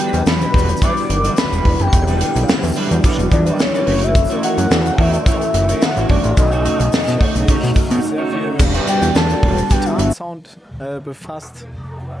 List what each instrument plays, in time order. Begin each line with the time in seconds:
Already playing: analog synth pad D3 E3 E4, analog polysynth F#3 G3 B3 D4, soft synth lead G5
0.00 clean electric guitar G3 D4 F#4 B4
0.13 analog synth bass E2, muted clean electric guitar stroke, closed hi-hat, shaker
0.26 analog synth bass E2, soft synth lead B5, muted clean electric guitar stroke, snare, shaker
0.41 muted clean electric guitar stroke, closed hi-hat, shaker
0.54 analog synth bass E1, clean electric guitar G3 D4 F#4 B4, kick, open hi-hat
0.68 muted clean electric guitar stroke, closed hi-hat, shaker
0.82 clean electric guitar G3 D4 F#4 B4, soft synth lead D6, kick, closed hi-hat, shaker
0.96 muted clean electric guitar stroke, closed hi-hat, shaker
1.09 analog synth bass G1, muted clean electric guitar stroke, closed hi-hat, shaker
1.24 clean electric guitar G3 D4 F#4 B4, closed hi-hat, shaker
1.37 soft synth lead B5, muted clean electric guitar stroke, snare, shaker
1.52 analog synth bass E1, clean electric guitar G3 D4 F#4 B4, shaker
1.65 analog synth bass E1, muted clean electric guitar stroke, kick, open hi-hat
1.79 analog synth bass F#1, soft synth lead G5, muted clean electric guitar stroke, closed hi-hat, shaker
1.93 analog synth bass E1, muted clean electric guitar stroke, kick, closed hi-hat, shaker
2.07 clean electric guitar G3 D4 F#4 B4, closed hi-hat, shaker
2.20 clean electric guitar G3 D4 F#4 B4, closed hi-hat, shaker
2.35 analog synth bass B1, muted clean electric guitar stroke, closed hi-hat, shaker
2.48 analog synth bass E2, muted clean electric guitar stroke, snare, shaker
2.63 analog synth bass E2, muted clean electric guitar stroke, closed hi-hat, shaker
2.76 clean electric guitar G3 D4 F#4 B4, open hi-hat
2.91 analog synth bass E2, muted clean electric guitar stroke, closed hi-hat, shaker
3.04 clean electric guitar G3 D4 F#4 B4, kick, closed hi-hat, shaker
3.18 analog synth bass E1, muted clean electric guitar stroke, closed hi-hat, shaker
3.32 analog synth bass E2, soft synth lead D5, muted clean electric guitar stroke, kick, closed hi-hat, shaker
3.46 clean electric guitar G3 D4 F#4 B4, closed hi-hat, shaker
3.59 soft synth lead C#5, muted clean electric guitar stroke, snare, shaker
3.74 clean electric guitar G3 D4 F#4 B4, shaker
3.86 analog synth bass F#1, analog synth pad E3 A3, analog polysynth A3 C#4 E4 F#4, clean electric guitar A3 E4 F#4 C#5, open hi-hat
4.01 soft synth lead E5, muted clean electric guitar stroke, closed hi-hat, shaker
4.15 muted clean electric guitar stroke, kick, closed hi-hat, shaker
4.30 clean electric guitar A3 E4 F#4 C#5, closed hi-hat, shaker
4.43 clean electric guitar A3 E4 F#4 C#5, soft synth lead F#5, closed hi-hat, shaker
4.58 analog synth bass F#2, muted clean electric guitar stroke, closed hi-hat, shaker
4.71 analog synth bass E2, muted clean electric guitar stroke, snare, shaker
4.85 muted clean electric guitar stroke, closed hi-hat, shaker
4.98 analog synth bass E2, clean electric guitar A3 E4 F#4 C#5, soft synth lead E5, kick, open hi-hat
5.13 muted clean electric guitar stroke, closed hi-hat, shaker
5.26 clean electric guitar A3 E4 F#4 C#5, soft synth lead E5, kick, closed hi-hat, shaker
5.41 muted clean electric guitar stroke, closed hi-hat, shaker
5.54 analog synth bass F#1, muted clean electric guitar stroke, closed hi-hat, shaker
5.69 clean electric guitar A3 E4 F#4 C#5, closed hi-hat, shaker
5.82 soft synth lead F#5, muted clean electric guitar stroke, snare, shaker
5.96 analog synth bass A1, clean electric guitar A3 E4 F#4 C#5, closed hi-hat, shaker
6.09 analog synth bass G1, clean electric guitar A3 E4 F#4 C#5, soft synth lead D5, kick, open hi-hat
6.24 analog synth bass A1, muted clean electric guitar stroke, closed hi-hat, shaker
6.36 analog synth bass B1, analog synth pad C#3 D#4, analog polysynth A3 C#4 D#4 F#4, soft synth lead D#5, muted clean electric guitar stroke, kick, closed hi-hat, shaker
6.52 clean electric guitar A3 D#4 F#4 C#5, shaker
6.65 clean electric guitar A3 D#4 F#4 C#5, closed hi-hat, shaker
6.79 analog synth bass B1, muted clean electric guitar stroke, closed hi-hat, shaker
6.92 muted clean electric guitar stroke, snare, shaker
7.07 analog synth bass B2, muted clean electric guitar stroke, shaker
7.20 clean electric guitar A3 D#4 F#4 C#5, kick, open hi-hat
7.35 analog synth bass B1, muted clean electric guitar stroke, closed hi-hat, shaker
7.48 clean electric guitar A3 D#4 F#4 C#5, kick, closed hi-hat, shaker
7.62 analog synth bass B2, muted clean electric guitar stroke, shaker
7.76 muted clean electric guitar stroke, kick, closed hi-hat, shaker
7.90 analog synth bass B2, clean electric guitar A3 D#4 F#4 C#5, closed hi-hat, shaker
8.04 muted clean electric guitar stroke
8.18 clean electric guitar A3 D#4 F#4 C#5
8.31 clean electric guitar A3 D#4 F#4 C#5
8.46 muted clean electric guitar stroke
8.59 analog synth bass E1, analog synth pad D3 G3 F#4, analog polysynth G3 B3 D4 F4, muted clean electric guitar stroke, kick, crash, shaker
8.67 analog polysynth F#4
8.74 clean electric guitar G3 D4 F#4 B4, closed hi-hat, shaker
8.87 clean electric guitar G3 D4 F#4 B4, soft synth lead G5, closed hi-hat, shaker
9.02 analog synth bass E2, muted clean electric guitar stroke, closed hi-hat, shaker
9.15 analog synth bass E2, soft synth lead A5, muted clean electric guitar stroke, snare, shaker
9.30 muted clean electric guitar stroke, closed hi-hat, shaker
9.43 analog synth bass E1, clean electric guitar G3 D4 F#4 B4, kick, open hi-hat
9.58 muted clean electric guitar stroke, closed hi-hat, shaker
9.70 clean electric guitar G3 D4 F#4 B4, soft synth lead G5, kick, closed hi-hat, shaker
9.85 soft synth lead E5, muted clean electric guitar stroke, shaker
9.98 analog synth bass G1, muted clean electric guitar stroke, closed hi-hat, shaker